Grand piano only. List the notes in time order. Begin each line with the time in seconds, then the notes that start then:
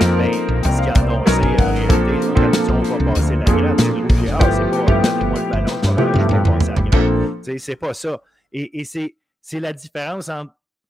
Already playing: F3 A#3 C4 D#4 A4 A#4
0.63 G5
0.79 F5
0.95 D5
1.10 C5
1.26 F#3 B3 C#4 D#4 A#4 A#5
1.41 G#5
1.58 F#5
1.88 F3 A#3 C4 D4 A4
2.35 F3 A#3 C4 D4 A4
3.46 F3 A#3 C4 D4 G#4
3.53 A4
4.39 F3 A3 B3 E4 G4
4.86 F3 A3 B3 E4 G4
5.97 F3 A3 B3 E4 G4
6.93 F3 A#3 C4 D4 A4